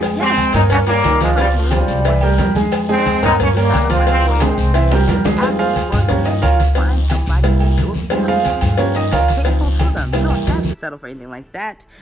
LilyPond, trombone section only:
\new Staff \with { instrumentName = "Trombone section" } { \time 4/4 \key f \minor \tempo 4 = 178 << { r8 c'4 ees'8 des'8 bes4 aes8 | g8 f8 g2 r4 | r8 c'4 ees'8 des'8 bes4 c'8 | c'8 bes8 c'2 r4 |
r1 | r1 | r1 | r1 | } \\ { r8 aes4 c'8 bes8 g4 f8 | des8 des8 des4 r2 | r8 aes4 c'8 bes8 g4 aes8 | aes8 g8 aes4 r2 |
r1 | r1 | r1 | r1 | } >> }